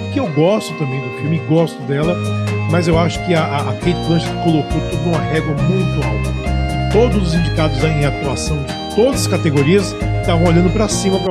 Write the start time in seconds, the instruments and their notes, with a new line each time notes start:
Already playing: upright bass G2, celesta A#4 C5 A#5, fiddle D#5
0.02 twelve-string acoustic guitar D#3 A#3 C4 G4
0.12 twelve-string acoustic guitar A#3 C4 G4, celesta D#5
0.23 twelve-string acoustic guitar D#3 A#3 C4 G4, celesta G4, fiddle C5
0.34 celesta C5
0.45 twelve-string acoustic guitar D#3 A#3 C4 G4, celesta G4
0.57 twelve-string acoustic guitar A#3 C4 G4, celesta D#5
0.68 twelve-string acoustic guitar D#3 A#3 C4 G4, celesta G4
0.80 celesta G5
0.91 twelve-string acoustic guitar D#3 A#3 C4 G4, celesta G4
1.02 celesta C5
1.13 celesta G4
1.24 twelve-string acoustic guitar A#3 C4 G4, celesta D#5
1.35 twelve-string acoustic guitar D#3 A#3 C4 G4, celesta G4
1.48 celesta G5
1.57 twelve-string acoustic guitar D#3 A#3 C4 G4, celesta G4
1.70 celesta C5
1.80 twelve-string acoustic guitar D#3 A#3 C4 G4
1.91 twelve-string acoustic guitar A#3 C4 G4, celesta D#5
2.02 upright piano G#1 G#2 G#3 C4 D#4 C5 D#5, twelve-string acoustic guitar G#2 D#3 G#3 C4 D#4 G#4, upright bass G#2, celesta G#4, fiddle D#5, shaker
2.14 celesta C5
2.24 upright piano G#3 C4 D#4 C5 F5, twelve-string acoustic guitar G#3 C4, celesta G#4, shaker
2.28 twelve-string acoustic guitar D#4 G#4
2.35 celesta D#5, shaker
2.47 twelve-string acoustic guitar G#2 D#3 G#3 C4 D#4, upright piano G#3 C4 D#4 C5 D#5, celesta G#4, fiddle C5, clap, shaker
2.51 twelve-string acoustic guitar G#4
2.59 celesta G#5
2.69 upright piano G#3 C4 D#4 C5 F5, twelve-string acoustic guitar G#3 C4 D#4, celesta G#4, shaker
2.73 twelve-string acoustic guitar G#4
2.81 twelve-string acoustic guitar G#3 C4 D#4 G#4, celesta C5
2.92 upright bass G#2, upright piano G#3 C4 D#4 C5 F5, twelve-string acoustic guitar G#3 C4 D#4, celesta G#4, fiddle F5, shaker
2.96 twelve-string acoustic guitar G#4
3.04 twelve-string acoustic guitar G#3 C4 D#4 G#4, celesta D#5
3.14 upright bass G#2, upright piano G#3 C4 D#4 C5 D#5, celesta G#4, shaker
3.26 celesta G#5
3.36 twelve-string acoustic guitar G#2 D#3 G#3 C4 D#4 G#4, upright piano G#3 C4 D#4 C5 D#5, celesta G#4, clap, shaker
3.48 celesta C5
3.58 upright piano G#3 C4 D#4 C5 D#5, twelve-string acoustic guitar G#3 C4 D#4, celesta G#4, fiddle D#5, shaker
3.63 twelve-string acoustic guitar G#4
3.70 twelve-string acoustic guitar G#3 C4 D#4 G#4, celesta D#5
3.81 upright piano A#1 A#2 F3 A#3 C#4 A#4 C#5, upright bass A#1, twelve-string acoustic guitar A#2 F3 C#4 F4 A#4, celesta F4, fiddle G5, shaker
3.93 celesta A#4
4.03 upright piano F3 A#3 C#4 A#4 C5, twelve-string acoustic guitar F3 C#4 F4 A#4, celesta F4, shaker
4.14 celesta C#5, shaker
4.26 twelve-string acoustic guitar A#2 F3 C#4 F4 A#4, upright piano F3 A#3 C#4 A#4 D#5, celesta F4, fiddle F5, clap, shaker
4.37 celesta F5
4.47 upright piano F3 A#3 C#4 A#4 C5, twelve-string acoustic guitar F3 C#4 F4 A#4, celesta F4, shaker
4.59 twelve-string acoustic guitar C#4 F4 A#4, celesta A#4
4.70 upright bass A#1, upright piano F3 A#3 C#4 A#4 C#5, twelve-string acoustic guitar F3 C#4 F4 A#4, celesta F4, fiddle D#5, shaker
4.80 twelve-string acoustic guitar C#4 F4 A#4, celesta C#5
4.92 upright bass A#1, upright piano F3 A#3 C#4 A#4 C#5, celesta F4, shaker
5.03 celesta F5, shaker
5.13 twelve-string acoustic guitar A#2 F3 C#4 F4 A#4, upright piano F3 A#3 C#4 A#4 C#5, celesta F4, fiddle C#5, clap, shaker
5.25 celesta A#4
5.35 upright piano F3 A#3 C#4 A#4 C#5, twelve-string acoustic guitar F3 C#4 F4 A#4, celesta F4, shaker
5.47 twelve-string acoustic guitar C#4 F4 A#4, celesta C#5
5.57 upright piano C2 C3 G3 C4 D#4 C5 D#5, upright bass C2, twelve-string acoustic guitar C3 G3 C4 D#4 G4, celesta D#4, fiddle D#5, shaker
5.70 celesta G4
5.79 twelve-string acoustic guitar G3 C4 D#4 G4, upright piano G3 C4 D#4 C5 D#5, celesta D#4, shaker
5.92 celesta C5, shaker
6.01 twelve-string acoustic guitar C3 G3 C4 D#4 G4, upright piano G3 C4 D#4 C5 D#5, celesta D#4, fiddle C5, clap, shaker
6.14 celesta D#5
6.24 upright piano G3 C4 D#4 C5 D#5, twelve-string acoustic guitar G3 C4 D#4 G4, celesta D#4, fiddle D#5, shaker
6.36 twelve-string acoustic guitar C4 D#4 G4, celesta G4
6.44 upright bass C2, upright piano G3 C4 D#4 C5 F5, twelve-string acoustic guitar G3, celesta D#4, fiddle F5, shaker
6.48 twelve-string acoustic guitar C4 D#4 G4
6.58 twelve-string acoustic guitar C4 D#4 G4, celesta C5
6.69 upright bass C2, upright piano G3 C4 D#4 C5 D#5, celesta D#4, shaker
6.79 celesta D#5, shaker
6.90 twelve-string acoustic guitar C3 G3 C4 D#4 G4, upright piano G3 C4 D#4 C5 D#5, celesta D#4, clap, shaker
7.03 celesta G4
7.11 twelve-string acoustic guitar G3 C4, upright piano G3 C4 D#4 C5 D#5, celesta D#4, fiddle D#5, shaker
7.16 twelve-string acoustic guitar D#4 G4
7.25 twelve-string acoustic guitar C4 D#4 G4, celesta C5
7.32 upright piano G#1 G#2 G#3 C4 D#4 C5 D#5, upright bass G#1, twelve-string acoustic guitar G#2 D#3, celesta D#4, fiddle G#5, shaker
7.37 twelve-string acoustic guitar G#3 C4 D#4 G#4
7.46 celesta G#4
7.56 twelve-string acoustic guitar G#3 C4 D#4 G#4, upright piano G#3 C4 D#4 C5 D#5, celesta D#4, fiddle G5, shaker
7.68 celesta C5, shaker
7.78 twelve-string acoustic guitar G#2 D#3 G#3, upright piano G#3 C4 D#4 C5 D#5, celesta D#4, fiddle F5, clap, shaker
7.82 twelve-string acoustic guitar C4 D#4 G#4
7.91 celesta D#5
8.02 twelve-string acoustic guitar G#3 C4 D#4 G#4, upright piano G#3 C4 D#4 C5 D#5, celesta D#4, shaker
8.13 twelve-string acoustic guitar G#3 C4 D#4 G#4, celesta G#4
8.22 upright piano D#2 D#3 G3 A#3 D#4 A#4 D#5, upright bass D#2, twelve-string acoustic guitar G3 A#3 D#4 G4, celesta D#4, fiddle D#5, shaker
8.35 twelve-string acoustic guitar A#3 D#4 G4, celesta A#4
8.46 upright bass D#2, upright piano G3 A#3 D#4 A#4 F5, celesta D#4, shaker
8.57 celesta D#5, shaker
8.66 twelve-string acoustic guitar D#3 G3 A#3 D#4 G4, upright piano G3 A#3 D#4 A#4 D#5, celesta D#4, fiddle G5, clap, shaker
8.80 celesta G4
8.90 twelve-string acoustic guitar G3 A#3 D#4 G4, upright piano G3 A#3 D#4 A#4 D#5, celesta D#4, shaker
9.01 twelve-string acoustic guitar A#3 D#4 G4, celesta A#4, shaker
9.11 upright bass G#1, upright piano G#1 G#2 G#3 C4 D#4 C5 D#5, twelve-string acoustic guitar G#2 D#3, celesta D#4, fiddle D#5, shaker
9.15 twelve-string acoustic guitar G#3 C4 D#4 G#4
9.24 celesta G#4
9.34 upright piano G#3 C4 D#4 C5 D#5, twelve-string acoustic guitar G#3 C4 D#4, celesta D#4, shaker
9.39 twelve-string acoustic guitar G#4
9.45 celesta C5, shaker
9.54 twelve-string acoustic guitar G#2 D#3, upright piano G#3 C4 D#4 C5 F5, celesta D#4, fiddle C5, clap, shaker
9.59 twelve-string acoustic guitar G#3 C4 D#4 G#4
9.69 celesta D#5
9.77 upright piano G#3 C4 D#4 C5 D#5, twelve-string acoustic guitar G#3, celesta D#4, fiddle D#5, shaker
9.81 twelve-string acoustic guitar C4 D#4 G#4
9.90 twelve-string acoustic guitar G#3 C4 D#4 G#4, celesta G#4
10.00 upright bass G#1, upright piano G#3 C4 D#4 C5 D#5, twelve-string acoustic guitar G#3 C4 D#4, celesta D#4, fiddle F5, shaker
10.04 twelve-string acoustic guitar G#4
10.13 twelve-string acoustic guitar G#3 C4 D#4 G#4, celesta C5
10.23 upright bass G#1, upright piano G#3 C4 D#4 C5 D#5, celesta D#4, shaker
10.35 celesta D#5, shaker
10.46 twelve-string acoustic guitar G#2 D#3 G#3 C4 D#4 G#4, upright piano G#3 C4 D#4 C5 D#5, celesta D#4, clap, shaker
10.57 celesta G#4
10.68 twelve-string acoustic guitar G#3 C4 D#4 G#4, upright piano G#3 C4 D#4 C5 F5, celesta D#4, fiddle D#5
10.79 twelve-string acoustic guitar G#3 C4 D#4 G#4, celesta C5
10.89 upright bass A#1, upright piano A#1 A#2 F3 A#3 C#4 A#4 C#5, twelve-string acoustic guitar A#2 F3 C#4 F4 A#4, celesta F4, fiddle G5, shaker
11.02 celesta A#4
11.12 twelve-string acoustic guitar F3 C#4 F4 A#4, upright piano F3 A#3 C#4 A#4 C5, celesta F4, shaker